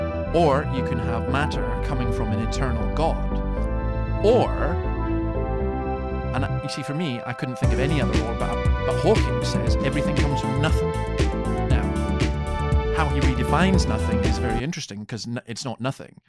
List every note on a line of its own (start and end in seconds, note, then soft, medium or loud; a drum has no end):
0.00 0.10 E2 loud
0.00 0.74 G3 medium
0.00 0.74 B3 medium
0.00 0.74 E4 medium
0.00 0.74 B4 medium
0.00 3.53 B4 medium
0.00 0.23 D5 loud
0.00 1.49 E5 medium
0.00 3.53 G5 medium
0.00 1.51 E6 medium
0.14 0.23 E2 medium
0.26 0.35 E1 medium
0.26 0.52 C5 loud
0.39 0.48 E2 medium
0.52 0.61 E2 medium
0.52 1.30 B4 loud
0.64 0.74 B1 medium
0.77 0.86 E2 medium
0.77 1.25 G3 medium
0.77 1.25 B3 medium
0.77 1.25 E4 medium
0.77 1.25 B4 medium
0.90 0.99 E2 medium
1.03 1.12 E2 loud
1.15 1.24 E2 medium
1.28 1.37 E2 medium
1.28 1.50 G3 medium
1.28 1.50 B3 medium
1.28 1.50 E4 medium
1.28 1.52 A4 medium
1.28 1.50 B4 medium
1.41 1.50 E2 medium
1.53 1.63 G1 loud
1.53 2.77 G3 medium
1.53 2.77 B3 medium
1.53 2.77 D4 medium
1.53 2.77 B4 loud
1.53 1.80 B4 loud
1.53 3.55 D5 medium
1.53 3.55 D6 medium
1.66 1.75 G1 medium
1.79 1.88 G1 medium
1.79 2.03 G4 medium
1.92 2.01 G1 medium
2.04 2.13 G1 loud
2.04 3.27 G4 medium
2.17 2.26 G1 medium
2.30 2.39 G2 medium
2.42 2.52 G1 medium
2.55 2.64 G1 medium
2.68 2.77 D2 medium
2.80 2.90 G1 medium
2.80 3.28 G3 medium
2.80 3.28 B3 medium
2.80 3.28 D4 medium
2.80 3.28 B4 medium
2.93 3.02 G1 medium
3.06 3.15 G1 medium
3.19 3.28 G1 medium
3.31 3.41 G1 medium
3.31 3.54 G3 medium
3.31 3.54 B3 medium
3.31 3.54 D4 medium
3.31 3.54 B4 medium
3.44 3.53 G1 medium
3.57 3.66 A1 loud
3.57 4.81 A3 medium
3.57 4.81 C4 medium
3.57 4.81 E4 medium
3.57 7.60 C5 medium
3.57 4.81 C5 loud
3.57 7.60 E5 medium
3.57 5.58 A5 medium
3.57 5.58 E6 medium
3.69 3.79 A1 medium
3.82 3.91 A1 medium
3.95 4.04 A1 medium
4.08 4.17 A1 loud
4.08 4.60 E4 medium
4.20 4.30 A1 medium
4.33 4.42 A2 medium
4.46 4.55 A1 medium
4.59 4.68 A1 medium
4.59 4.98 F#4 loud
4.71 4.80 E2 medium
4.84 4.93 A1 medium
4.84 5.32 A3 medium
4.84 5.32 C4 medium
4.84 5.32 E4 medium
4.84 5.32 C5 medium
4.97 5.06 A1 medium
4.97 5.36 E4 loud
5.09 5.19 A1 loud
5.22 5.31 A1 medium
5.35 5.44 A1 medium
5.35 5.57 A3 medium
5.35 5.57 C4 medium
5.35 5.57 E4 medium
5.35 6.58 G4 loud
5.35 5.57 C5 medium
5.47 5.57 A1 medium
5.60 5.69 C2 medium
5.60 6.62 G3 medium
5.60 6.62 C4 medium
5.60 6.62 E4 medium
5.60 6.62 C5 loud
5.60 7.62 G5 medium
5.60 7.62 E6 medium
5.73 5.82 C2 medium
5.86 5.95 C2 medium
5.98 6.07 C2 medium
6.11 6.20 C2 medium
6.24 6.33 C2 medium
6.36 6.46 G1 medium
6.49 6.58 C2 medium
7.63 7.73 B1 loud
7.63 8.88 B3 loud
7.63 8.88 D4 medium
7.63 8.11 F#4 loud
7.63 8.88 F#4 medium
7.63 9.65 B4 medium
7.63 9.65 D5 medium
7.63 8.88 D5 loud
7.63 9.65 F#5 medium
7.63 9.65 D6 medium
7.63 kick loud
7.63 closed hi-hat medium
7.63 crash loud
7.76 7.85 B1 medium
7.76 open hi-hat medium
7.76 high conga medium
7.89 7.98 B1 medium
7.89 open hi-hat loud
8.02 8.11 B1 medium
8.02 closed hi-hat medium
8.02 high conga medium
8.14 8.24 B1 loud
8.14 kick loud
8.14 snare loud
8.14 clap loud
8.14 closed hi-hat medium
8.27 8.36 B1 medium
8.27 closed hi-hat soft
8.40 8.49 F#1 loud
8.40 9.15 B4 loud
8.40 open hi-hat loud
8.53 8.62 B1 medium
8.53 closed hi-hat medium
8.65 8.74 B1 loud
8.65 kick loud
8.65 closed hi-hat medium
8.78 8.87 F#1 medium
8.91 9.00 B1 medium
8.91 open hi-hat loud
9.03 9.13 B1 medium
9.03 closed hi-hat medium
9.16 9.25 B1 loud
9.16 9.63 B4 loud
9.16 kick loud
9.16 snare loud
9.16 clap loud
9.16 closed hi-hat medium
9.29 9.38 B1 medium
9.29 9.38 B3 medium
9.29 9.38 D4 medium
9.29 9.38 F#4 medium
9.29 9.38 D5 medium
9.29 closed hi-hat soft
9.41 9.51 B1 loud
9.41 9.64 B3 medium
9.41 9.64 D4 medium
9.41 9.64 F#4 medium
9.41 9.64 D5 medium
9.41 open hi-hat loud
9.54 9.63 B1 medium
9.54 closed hi-hat medium
9.54 high conga medium
9.67 9.76 A1 loud
9.67 10.91 A3 loud
9.67 10.91 C4 medium
9.67 10.91 E4 medium
9.67 13.70 A4 medium
9.67 10.91 C5 loud
9.67 10.19 C5 loud
9.67 11.68 C5 medium
9.67 11.68 E5 medium
9.67 11.68 C6 medium
9.67 kick loud
9.67 closed hi-hat medium
9.79 9.89 A1 medium
9.79 snare soft
9.79 high conga medium
9.92 10.02 A1 medium
9.92 open hi-hat loud
10.05 10.14 A1 medium
10.05 closed hi-hat medium
10.05 high conga medium
10.18 10.27 A1 loud
10.18 10.67 A4 loud
10.18 kick loud
10.18 snare loud
10.18 clap loud
10.18 closed hi-hat medium
10.30 10.40 A1 medium
10.30 open hi-hat medium
10.43 10.52 A2 medium
10.43 open hi-hat loud
10.56 10.65 A1 medium
10.56 closed hi-hat medium
10.69 10.78 A1 loud
10.69 11.21 A4 loud
10.69 kick loud
10.69 closed hi-hat medium
10.81 10.90 E2 medium
10.94 11.03 A1 medium
10.94 open hi-hat loud
11.07 11.16 A1 medium
11.07 closed hi-hat medium
11.19 11.29 A1 loud
11.19 11.46 G4 loud
11.19 kick loud
11.19 snare loud
11.19 clap loud
11.19 closed hi-hat medium
11.32 11.41 A1 medium
11.32 11.42 A3 medium
11.32 11.42 C4 medium
11.32 11.42 E4 medium
11.32 11.42 C5 medium
11.32 closed hi-hat soft
11.45 11.54 A1 loud
11.45 11.67 A3 medium
11.45 11.67 C4 medium
11.45 11.67 E4 medium
11.45 11.71 F#4 medium
11.45 11.67 C5 medium
11.45 open hi-hat loud
11.58 11.67 A1 medium
11.58 closed hi-hat medium
11.70 11.79 D2 loud
11.70 12.94 F#3 loud
11.70 12.94 A3 medium
11.70 12.94 D4 medium
11.70 12.18 E4 medium
11.70 12.94 A4 loud
11.70 13.72 D5 medium
11.70 13.72 F#5 medium
11.70 13.72 D6 medium
11.70 kick loud
11.70 closed hi-hat medium
11.83 11.92 D2 medium
11.83 open hi-hat medium
11.83 high conga medium
11.96 12.05 D2 medium
11.96 open hi-hat loud
12.08 12.18 D2 medium
12.08 closed hi-hat soft
12.08 high conga medium
12.21 12.30 D2 loud
12.21 kick loud
12.21 snare loud
12.21 clap loud
12.21 closed hi-hat medium
12.34 12.43 D2 medium
12.34 closed hi-hat soft
12.47 12.56 D1 loud
12.47 13.22 A4 loud
12.47 open hi-hat loud
12.59 12.68 D2 medium
12.59 closed hi-hat medium
12.72 12.81 D2 medium
12.72 kick loud
12.72 closed hi-hat medium
12.85 12.94 A1 medium
12.97 13.07 D2 medium
12.97 open hi-hat loud
13.10 13.19 D2 medium
13.10 closed hi-hat medium
13.23 13.32 D2 loud
13.23 13.75 A4 loud
13.23 kick loud
13.23 snare loud
13.23 clap loud
13.23 closed hi-hat medium
13.35 13.45 D2 medium
13.35 13.45 F#3 medium
13.35 13.45 A3 medium
13.35 13.45 D4 medium
13.35 13.45 A4 medium
13.35 closed hi-hat soft
13.48 13.57 D2 loud
13.48 13.71 F#3 medium
13.48 13.71 A3 medium
13.48 13.71 D4 medium
13.48 13.71 A4 medium
13.48 open hi-hat loud
13.61 13.70 D2 medium
13.61 closed hi-hat medium
13.61 high conga medium
13.74 13.83 E2 loud
13.74 14.60 G3 loud
13.74 14.60 B3 medium
13.74 14.60 E4 medium
13.74 14.60 B4 loud
13.74 14.60 B4 medium
13.74 14.26 B4 loud
13.74 14.60 E5 medium
13.74 14.60 G5 medium
13.74 14.60 E6 medium
13.74 kick loud
13.74 closed hi-hat medium
13.86 13.96 E2 medium
13.86 snare soft
13.86 high conga medium
13.99 14.08 E2 medium
13.99 open hi-hat loud
14.12 14.21 E2 medium
14.12 closed hi-hat soft
14.12 high conga medium
14.24 14.34 E2 loud
14.24 14.60 G4 loud
14.24 kick loud
14.24 snare loud
14.24 clap loud
14.24 closed hi-hat medium
14.37 14.46 E2 medium
14.37 open hi-hat medium
14.50 14.59 E1 medium
14.50 open hi-hat loud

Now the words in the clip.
or you can have matter coming from an eternal God, or and you see, for me, I couldn't think of any other or, but but Hawking says everything comes from nothing. Now, how he redefines nothing is very interesting because n- it's not nothing.